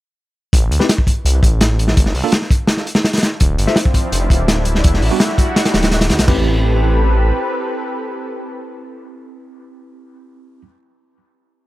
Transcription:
0.53 A1, kick, closed hi-hat
0.71 D2, closed hi-hat
0.80 C4 E4 G4 B4, snare
0.89 snare, closed hi-hat
0.98 kick
1.07 kick, closed hi-hat
1.25 C2, closed hi-hat
1.43 A1, kick, closed hi-hat
1.61 snare, closed hi-hat
1.79 closed hi-hat
1.88 snare
1.97 G1, kick, closed hi-hat
2.06 snare
2.15 C2, open hi-hat
2.24 A#3 D4 F4 A4
2.32 snare, closed hi-hat
2.42 snare
2.51 kick, closed hi-hat
2.67 snare, closed hi-hat
2.77 snare
2.87 closed hi-hat
2.95 snare
3.04 snare, closed hi-hat
3.13 snare, closed hi-hat
3.17 snare, closed hi-hat
3.23 snare, closed hi-hat
3.40 D1 F3 C4 D4 E4, kick, closed hi-hat
3.58 G1, closed hi-hat
3.67 F4 A4 C5 E5, snare
3.76 snare, closed hi-hat
3.85 kick
3.94 kick, closed hi-hat
4.12 F1, closed hi-hat
4.30 D1, kick, closed hi-hat
4.48 snare, closed hi-hat
4.65 closed hi-hat
4.75 snare
4.84 E1 G3 F#4, kick, closed hi-hat
4.94 snare
5.02 A1, open hi-hat
5.11 G3 B3 D4 F#4
5.20 snare, closed hi-hat
5.28 snare
5.38 kick, closed hi-hat
5.56 snare, closed hi-hat
5.65 snare, closed hi-hat
5.74 D1, snare, closed hi-hat
5.83 snare, closed hi-hat
5.91 snare, closed hi-hat
6.01 snare, closed hi-hat
6.09 E2, snare, closed hi-hat
6.19 B1, snare, closed hi-hat
6.28 A1 C4 E4 G4 A4 B4, kick, floor tom, crash

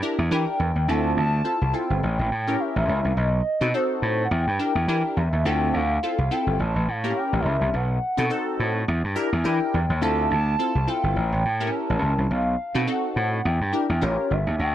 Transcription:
0.02 D4 E4 G4 A#4
0.18 E2
0.31 E3 D4 E4 G4 A#4 G5
0.60 E2
0.76 D#2
0.88 D2 C4 E4 F4 A4 A5
1.17 D2 A5
1.44 C4 E4 F4 A4
1.61 C2
1.73 C4 E4 F4 A4 G5
1.90 G1
2.03 A1 G5
2.19 A1
2.31 A2
2.47 C#4 E4 G4 A#4
2.60 E5
2.76 A1
2.89 C#2
3.05 C2
3.12 F5
3.17 B1 D#5
3.61 B2 C4 D#4 F#4 A4
3.74 C4 D#4 F#4 A4 C5
4.02 A2
4.25 F#5
4.31 E2 G5
4.47 G2
4.59 D4 E4 G4 A#4
4.75 E2
4.88 E3 D4 E4 G4 A#4
5.16 E2 E5
5.33 D#2
5.45 D2 C4 E4 F4 A4 G5
5.74 D2 F5
6.03 C4 E4 F4 A4 F5
6.18 C2
6.31 C4 E4 F4 A4 G5
6.47 G1
6.59 A1 A5
6.76 A1
6.88 A2 F5
7.04 A#3 E4 G4 A#4
7.10 C#4
7.17 G5
7.33 A1
7.40 D#5
7.45 C#2 E5
7.61 C2
7.74 B1 F#5
8.17 B2 C4 D#4 F#4 A4
8.30 C4 D#4 F#4 A4
8.60 A2
8.88 E2
9.04 G2
9.16 D4 E4 G4 A#4
9.33 E2
9.44 E3 D4 E4 G4 A#4 G5
9.74 E2
9.90 D#2
10.01 D2 C4 E4 F4 A4 A5
10.31 D2 A5
10.59 C4 E4 F4 A4
10.75 C2
10.87 C4 E4 F4 A4 G5
11.04 G1
11.16 A1 G5
11.32 A1
11.45 A2
11.60 A#3 E4 G4 A#4
11.67 C#4 G#5
11.75 A5
11.90 A1
12.02 C#2
12.18 C2
12.31 B1 F5
12.75 B2 C4 D#4 F#4 A4
12.87 C4 D#4 F#4 A4 F#5
13.16 A2
13.45 E2 G5
13.61 G2
13.73 D4 E4 G4 A#4
13.89 E2
14.01 A1 C#4 F4 G4 A#4 C#5
14.31 G1 E5
14.47 D#2
14.59 D2 G5

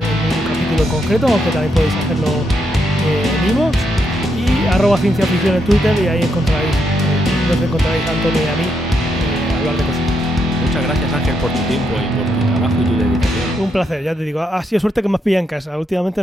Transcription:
Already playing: A1 A2 E3 A3 E4 B4
0.05 ride
0.27 E1 E2 B2 E3 B3 F#4, ride
0.31 snare
0.54 ride
0.77 E1 E2 B2 E3 B3 F#4, kick, crash
1.03 E1 E2 B2, ride
1.27 E1 E2 B2 E3, snare, ride
1.52 E1 E2 B2, ride
1.76 G1 G2 D3 G3, kick, ride
2.01 E1 E2 B2, ride
2.15 snare
2.26 E1 E2 B2, snare, ride
2.50 E1 E2 B2 E3, kick, ride
2.74 G1 G2 D3 G3 D4 A4, kick, ride
2.99 ride
3.24 B1 B2 E3 F#3 B3 F#4, snare, ride
3.49 E1 E2 B2, ride
3.73 A1 A2 E3 A3, kick, ride
3.98 E1 E2 B2 E3, kick, ride
4.12 snare
4.23 E1 E2 B2, snare, ride
4.47 G1 G2 D3 G3, kick, ride
4.72 E1 E2 B2, kick, crash
4.97 E1 E2 B2, ride
5.21 E1 E2 B2 E3, snare, ride
5.46 E1 E2 B2, ride
5.71 G1 G2 D3 G3, kick, ride
5.96 E1 E2 B2, ride
6.22 E1 E2 B2, snare, ride
6.47 E1 E2 B2 E3, kick, ride
6.73 G1 G2 D3 G3 D4 A4, kick, ride
6.99 snare, ride
7.25 B1 B2 E3 F#3 B3 F#4, snare, ride
7.52 E1 E2 B2, ride
7.79 A1 A2 E3 A3 E4 B4, kick, ride
8.07 ride
8.34 E1 E2 B2 E3 B3 F#4, snare, ride
8.63 ride
8.91 E1 E2 B2 E3 B3 F#4, kick, crash
8.95 E3
9.21 kick, crash
9.36 crash
9.50 kick, crash
9.65 crash
9.79 kick, crash
9.94 crash
10.08 kick, crash
10.23 crash
10.37 kick, crash
10.52 crash
10.67 kick, crash
10.81 crash
10.96 kick, crash
11.10 crash
11.25 kick, crash
11.40 crash
11.55 snare
11.70 snare
11.83 high tom
11.97 high tom
12.12 high tom
12.27 mid tom
12.41 mid tom
12.56 mid tom
12.71 mid tom
12.86 mid tom
13.00 floor tom
13.15 floor tom
13.22 E1 E2 B2 E3 B3 F#4, kick, snare, crash

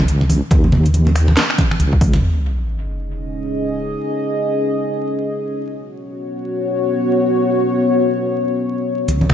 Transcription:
Already playing: C#2
0.08 closed hi-hat
0.21 muted conga
0.30 open hi-hat, high conga
0.51 D#2, kick, closed hi-hat, muted conga
0.64 high conga
0.72 muted conga, low conga
0.86 closed hi-hat
0.94 closed hi-hat, high conga
1.07 muted conga
1.16 finger snap, open hi-hat
1.28 muted conga, high conga
1.37 snare, closed hi-hat
1.50 finger snap
1.58 kick, closed hi-hat, muted conga
1.71 finger snap, high conga
1.80 C#2, closed hi-hat, muted conga
1.93 kick
2.01 kick, open hi-hat, high conga
2.13 muted conga
2.22 C#4 G#4 D#5, sub drop
5.65 B3 F#4 C#5
9.08 C#2 C#4 G#4 D#5, closed hi-hat, muted conga
9.21 high conga
9.29 finger snap, muted conga, low conga

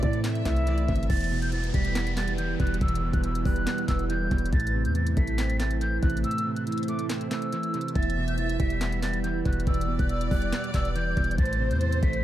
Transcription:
Already playing: A2 C3 E3 A3 E4 C5 D5, swell
0.03 A2 A3 D5, kick, closed hi-hat
0.13 closed hi-hat
0.24 C4 E5, snare, clap, closed hi-hat
0.35 closed hi-hat
0.45 C2 A3 E5, kick, snare, clap, closed hi-hat
0.56 closed hi-hat
0.67 E3 D5, closed hi-hat
0.78 closed hi-hat
0.88 G1 C3 E5, kick, closed hi-hat
0.96 closed hi-hat
1.03 closed hi-hat
1.09 E1 E2 G3 E4 B4 A6, kick, closed hi-hat, crash, downlifter
1.17 closed hi-hat
1.21 closed hi-hat
1.24 closed hi-hat
1.31 B2
1.42 G6, closed hi-hat
1.52 E3 A6, closed hi-hat
1.64 closed hi-hat
1.74 E1 G3 B6, kick, closed hi-hat
1.85 closed hi-hat
1.95 B3, snare, clap, closed hi-hat
2.07 closed hi-hat
2.17 G3 A6, snare, clap, closed hi-hat
2.28 closed hi-hat
2.38 E3 G6, closed hi-hat
2.60 E1 B2 F#6, kick, closed hi-hat
2.67 closed hi-hat
2.74 closed hi-hat
2.81 E1 E2 E6, kick, closed hi-hat
2.88 closed hi-hat
2.95 closed hi-hat
3.02 B2
3.13 E1 F#6, kick, closed hi-hat
3.24 E3 E6, closed hi-hat
3.35 closed hi-hat
3.45 E1 G3 F#6, kick, open hi-hat
3.56 closed hi-hat
3.67 B3, snare, clap, closed hi-hat
3.78 closed hi-hat
3.88 E1 G3 E6, kick, snare, clap, closed hi-hat
3.99 closed hi-hat
4.09 E3 G6, closed hi-hat
4.31 E1 B2, kick, closed hi-hat
4.38 closed hi-hat
4.46 closed hi-hat
4.53 A1 A2 A3 C5 A6, kick, closed hi-hat
4.60 closed hi-hat
4.67 closed hi-hat
4.74 C3
4.85 E2 G6, closed hi-hat
4.95 E3 A6, closed hi-hat
5.07 closed hi-hat
5.17 A1 A3 B6, kick, closed hi-hat
5.27 closed hi-hat
5.38 C4, snare, clap, closed hi-hat
5.50 closed hi-hat
5.60 A3 A6, snare, clap, closed hi-hat
5.71 closed hi-hat
5.81 E3 G6, closed hi-hat
6.02 A1 C3 F#6, kick, closed hi-hat
6.10 closed hi-hat
6.17 closed hi-hat
6.24 A2 E6, closed hi-hat
6.31 closed hi-hat
6.38 closed hi-hat
6.45 C3
6.56 F#6, closed hi-hat
6.67 E3 E6, closed hi-hat
6.72 closed hi-hat
6.78 closed hi-hat
6.83 closed hi-hat
6.88 A3 D6, closed hi-hat
6.99 closed hi-hat
7.10 C4, snare, clap, closed hi-hat
7.21 closed hi-hat
7.31 A3 E6, snare, clap, closed hi-hat
7.42 closed hi-hat
7.53 E3, closed hi-hat
7.63 closed hi-hat
7.74 C3, closed hi-hat
7.81 closed hi-hat
7.88 closed hi-hat
7.95 E1 E2 G3 B4 E5 A6, kick, closed hi-hat
8.03 closed hi-hat
8.10 closed hi-hat
8.17 B2
8.28 G6, closed hi-hat
8.38 E3 A6, closed hi-hat
8.49 closed hi-hat
8.60 E1 G3 B6, kick, closed hi-hat
8.70 closed hi-hat
8.81 B3, snare, clap, closed hi-hat
8.92 closed hi-hat
9.03 G3 A6, snare, clap, closed hi-hat
9.13 closed hi-hat
9.24 E3 G6, closed hi-hat
9.45 E1 B2 F#6, kick, closed hi-hat
9.53 closed hi-hat
9.60 closed hi-hat
9.67 E1 E2 D5 E6, kick, closed hi-hat
9.74 closed hi-hat
9.81 closed hi-hat
9.88 B2
9.99 E1 F#6, kick, closed hi-hat
10.09 E3 E6, closed hi-hat
10.21 closed hi-hat
10.30 E1 G3 F#6, kick, open hi-hat
10.42 closed hi-hat
10.53 B3, snare, clap, closed hi-hat
10.64 closed hi-hat
10.74 E1 G3 E6, kick, snare, clap, closed hi-hat
10.85 closed hi-hat
10.95 E3 G6, closed hi-hat
11.17 E1 B2, kick, closed hi-hat
11.24 closed hi-hat
11.31 closed hi-hat
11.38 A1 A2 A3 E4 C5 A6, kick, closed hi-hat
11.46 closed hi-hat
11.53 closed hi-hat
11.60 C3
11.70 E2 G6, closed hi-hat
11.81 E3 A6, closed hi-hat
11.92 closed hi-hat
12.02 A1 A3 B6, kick, closed hi-hat
12.13 closed hi-hat

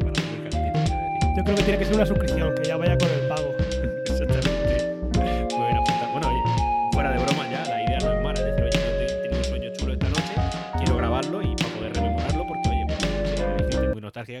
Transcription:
Already playing: D#3 D#4 F4 G4 D5
0.01 kick
0.15 snare, closed hi-hat
0.52 D#2 F5, closed hi-hat
0.74 D#3, snare
0.86 G5, kick, closed hi-hat
1.21 D#2, kick, closed hi-hat
1.46 D#5, snare
1.57 G1 G3 D4 F4 G#4 D5, snare, closed hi-hat
1.62 D5
1.82 snare
1.93 C5, closed hi-hat
2.16 kick
2.25 C3 C4, closed hi-hat
2.30 C2 D#4 A#4
2.35 C5
2.42 D5
2.64 C3, closed hi-hat
2.86 C3, kick
3.00 snare, closed hi-hat
3.37 C2, closed hi-hat
3.59 C2, kick, snare
3.72 closed hi-hat
4.06 C2, closed hi-hat
4.29 C3, kick, snare
4.42 F1 F3 C4 D#4 G4 A4 D5, snare, closed hi-hat
4.47 D5
4.65 G1, kick, snare
4.79 closed hi-hat
5.02 B1
5.11 A#3 F4, kick, closed hi-hat
5.16 A#1 G#4 C5 F5
5.21 C#5
5.27 D5
5.50 G#5, closed hi-hat
5.72 kick
5.86 snare, closed hi-hat
6.22 A#1 A#5, closed hi-hat
6.45 A#2, snare
6.57 G#5, kick, closed hi-hat
6.92 A#1 A#3 F4 G#4 C5 G5, kick, closed hi-hat
6.96 F5
7.17 snare
7.28 snare, closed hi-hat
7.53 snare
7.65 F5, closed hi-hat
7.87 kick
7.96 F#3 F#4, closed hi-hat
8.01 F#1 G#4 A#4 D#5
8.06 D#5
8.36 C#5, closed hi-hat
8.58 kick
8.72 snare, closed hi-hat
9.08 C2, closed hi-hat
9.31 C2, snare
9.44 closed hi-hat
9.79 C#2, closed hi-hat
10.01 F#2, kick, snare
10.15 F#2 F5 G#5, snare, closed hi-hat
10.37 F#2 D#5 F#5, kick, snare
10.52 snare, closed hi-hat
10.73 E2 F#5 A#5
10.82 F3 D#4
10.86 D#2 F4 G4, kick, closed hi-hat
10.92 C#5
10.99 D5
11.23 closed hi-hat
11.44 kick
11.58 snare, closed hi-hat
11.82 D#2
11.95 D#2 G3 D4 F4 A#4 F5, closed hi-hat
12.18 snare
12.29 G5, kick, closed hi-hat
12.64 D2, kick, closed hi-hat
12.88 D#5, snare
12.96 G3 D4 D#5, closed hi-hat
13.01 G1 F4 G#4 D5, muted hollow-body jazz guitar stroke, snare
13.25 snare
13.37 G#3 D4 F4 B4 C5, closed hi-hat
13.59 kick
13.68 C3 C4
13.72 C2 D#4 A#4, closed hi-hat
13.77 D5

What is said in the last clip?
Para dormir calentito, quiero decir. Yo creo que tiene que ser una suscripción, que ya vaya con el pago. Exactamente. Muy bien apuntado. Bueno, eh, fuera de broma ya, la idea no es mala. Es decir, oye, yo he tenido un sueño chulo esta noche, quiero grabarlo y para poder rememorarlo, porque, oye, pues, pues sí, hay gente muy nostálgica